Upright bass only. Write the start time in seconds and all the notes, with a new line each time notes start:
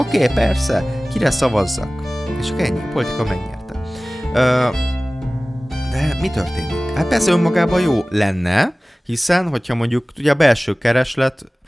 Already playing: A#1
0.30 C2
0.79 A#1
1.28 C2
1.77 D2
3.25 A1
3.74 E2
4.23 D2
4.73 C2
5.22 A#1
5.71 C2
6.20 D2
7.68 D2